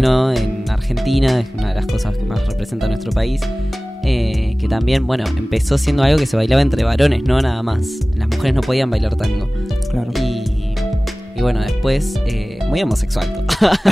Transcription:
Already playing: E1
0.05 closed hi-hat
0.35 F#1 G3 E4 F#4 E5, snare
0.67 E1, kick, closed hi-hat
0.96 G3 E4 F#4 E5, snare
1.14 G1, kick
1.28 snare, closed hi-hat
1.57 F#1 E4 F#4 F#5
1.74 G3 E4 F#4
1.89 E1 B4, kick, closed hi-hat
2.19 G3 E4 A4
2.36 E1 D5, kick
2.50 closed hi-hat
2.80 F#1 G3 E4 F#4 E5
3.11 E1, kick, closed hi-hat
3.41 G3 E4 F#4 E5, snare
3.58 G1
3.73 F#5, snare, closed hi-hat
4.02 B1 E4 F#4, kick
4.18 G3 E4 F#4
4.34 C2, kick, closed hi-hat
4.64 C4 D4 E4
4.81 C2, kick
4.95 closed hi-hat
5.25 D2 C4 D4 E4, snare
5.56 C2, kick, closed hi-hat
5.86 C4 D4 E4, snare
6.03 E2, kick
6.18 snare, closed hi-hat
6.47 C2 D4 E4
6.63 C4 D4 E4
6.79 D2, kick, closed hi-hat
7.09 A3 D4 F#4
7.26 D2, kick
7.40 closed hi-hat
7.70 E2 A3 D4 F#4
8.01 D2, kick, closed hi-hat
8.31 A3 D4 F#4 D5, snare
8.48 F#2 E5, kick
8.62 F#5, cross-stick, snare, closed hi-hat
8.92 D2 D4 F#4 G5, kick
9.08 A3 D4 F#4
9.24 E1 B4, kick, closed hi-hat
9.53 G3 E4 F#4
9.71 E1 D5, kick
9.85 closed hi-hat
10.15 F#1 G3 E4 F#4 E5, snare
10.46 E1, kick, closed hi-hat
10.76 G3 E4 A4 E5, snare
10.93 G1, kick
11.07 snare, closed hi-hat
11.37 F#1 E4 F#4 F#5
11.53 G3 E4 F#4
11.68 E1 B4, kick, closed hi-hat
11.98 G3 E4 F#4
12.15 E1 D5, kick
12.30 closed hi-hat
12.59 F#1 G3 E4 F#4 E5
12.91 E1, kick, closed hi-hat
13.21 G3 E4 F#4 E5, snare
13.38 G1

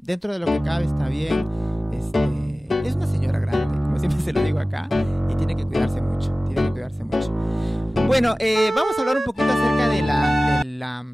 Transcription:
0.46 D2 D3 A3 D4 F#4
1.30 A1 D3 A3 D4 F#4
2.14 D2 D3 A3 D4 F#4
2.69 G1 G3 B3 F#4
3.52 D2 G3 B3 F#4
4.35 G1 G3 B3 F#4
4.90 F#1 D3 A3 D4 F#4
5.73 F#1 D3 A3 D4 F#4
6.56 F#1 D3 A3 D4 F#4
6.83 G1
7.12 A1 E3 A3 C#4 F#4
7.96 E1 E3 A3 C#4 F#4
8.55 A4
9.13 C#5
9.38 D2 D3 A3 D4 F#4 D5 A5
10.22 F#5

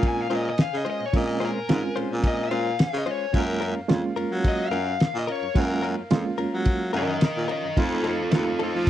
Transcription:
Already playing: A#2 G#3 C4 C#4 F4 A#4 C5 G#5
0.03 kick, ride
0.08 G#5
0.22 F5
0.30 A#2 G#3 C#4 F4 C5, ride
0.36 D#5
0.50 D#5
0.58 F5, snare, ride
0.73 C#3
0.77 D#5
0.85 G#3 C#4 F4 C5, ride
0.91 D#5
1.01 A#2
1.06 C#5
1.13 A#2 G#3 C4 C#4 F4, kick, ride
1.18 D#5
1.40 G#3 C#4 F4 C5, ride
1.45 A#4
1.56 A#2
1.68 G#2 G#3 C4 C#4 F4, snare, ride
1.96 A#2 G#3 C#4 F4 C5, ride
2.11 A#2
2.24 D#5, kick, ride
2.44 F5
2.51 A#2 G#3 C#4 F4 C5, ride
2.79 snare, ride
2.94 C#3
2.98 D#5
3.06 G#3 C#4 F4 C5, ride
3.11 C#5
3.33 F#2 G#3 A#3 C#4 F4 A#4 F5, kick, ride
3.39 A#4
3.61 C#4 F4 A#4, ride
3.77 F#2
3.88 F2 G#3 A#3 C#4 F4, snare, ride
4.16 F#2 C#4 F4 A#4, ride
4.31 F#3
4.44 D#5, kick, ride
4.63 F5
4.70 F#2 C#4 F4 A#4, ride
5.00 snare, ride
5.15 A#2
5.19 D#5
5.27 C#4 F4 A#4, ride
5.31 C#5
5.42 F#2
5.54 F#2 G#3 A#3 C#4 F4 F5, kick, ride
5.60 A#4
5.82 C#4 F4 A#4, ride
5.98 F#2
6.10 F2 G#3 A#3 C#4 F4, snare, ride
6.38 F#2 C#4 F4 A#4, ride
6.54 F#3
6.65 kick, ride
6.93 F#2 C#4 F4 A#4, ride
6.98 D#5
7.21 A#4, snare, ride
7.25 D#5
7.37 A#2
7.48 C#4 F4 A#4, ride
7.52 D#5
7.65 F#2
7.76 F2 A3 C4 D#4 F4 A4 D#5 F5, kick, ride
8.04 C4 D#4 F4 A4, ride
8.20 F2
8.31 D#2 A3 C4 D#4 F4, snare, ride
8.36 A4
8.59 F2 C4 D#4 A4, ride
8.64 F4
8.75 F3

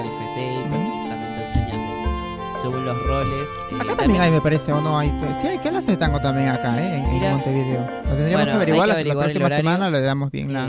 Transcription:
0.04 D3 F4 A4 D5 F5 A5
0.21 D5 F5
0.37 A4 D5 F5
0.54 A4 D5 F5
0.71 A3 D4 F4 A4 D5 F5 A5
0.87 D5 F5
1.04 D4 A4 D5 F5 G5
1.21 A4 D5 F5
1.37 A4 D5 F5
1.54 D5 F5
1.71 A3 D4 F4 A4 D5 F5 A5
1.87 A4 D5 F5
2.03 F3 F4 A4 C5 F5 C6, bombo low
2.20 C5 F5
2.37 G4 A4 C5 F5 C6
2.54 A4 C5 F5, bombo rim
2.71 C4 F4 A4 C5 F5 D6, bombo rim
2.88 C5 F5
3.05 A4 C5 F5, bombo low
3.21 A4 C5 F5, bombo rim
3.38 A4 C5 F5
3.56 C5 F5
3.71 C4 F4 A4 C5 F5 D6
3.88 A4 C5 F5, bombo rim
4.05 C3 E4 G4 C5 E5 C6, bombo low
4.21 E4 E5 C6
4.38 E4 C5 E5 C6
4.55 E4 G4 C5 E5 C6, bombo rim
4.71 C4 E4 G4 C5 E5 C6, bombo rim
4.89 E4 E5 C6
4.99 F4 A5
5.04 C4 E4 C5 E5 G5 C6, bombo low
5.22 E4 G4 C5 E5 C6, bombo rim
5.37 E4 C5 E5 C6
5.55 E4 E5 C6
5.71 C4 E4 G4 C5 E5 C6
5.87 E4 G4 C5 E5 C6, bombo rim
6.03 A#2 A#3 A#4 D5 F5, bombo low
6.20 D5 F5
6.36 A#4 D5 F5
6.53 A#4 D5 F5, bombo rim
6.70 A#3 D4 F4 A#4 D5 F5, bombo rim
6.87 D5 F5
7.03 F4 A#4 D5 F5 A5, bombo low
7.21 A#4 D5 F5, bombo rim
7.37 D4 A#4 D5 F5 G5
7.54 F4 D5 F5 A5
7.70 A#3 C4 D4 F4 A#4 D5 F5
7.87 A#4 D5 F5, bombo rim
8.03 D3 A3 A4 D5 F5, bombo low
8.19 D5 F5, bombo rim
8.37 A4 D5 F5, bombo rim
8.53 A4 D5 F5, bombo rim
8.69 A3 D4 F4 A4 D5 F5

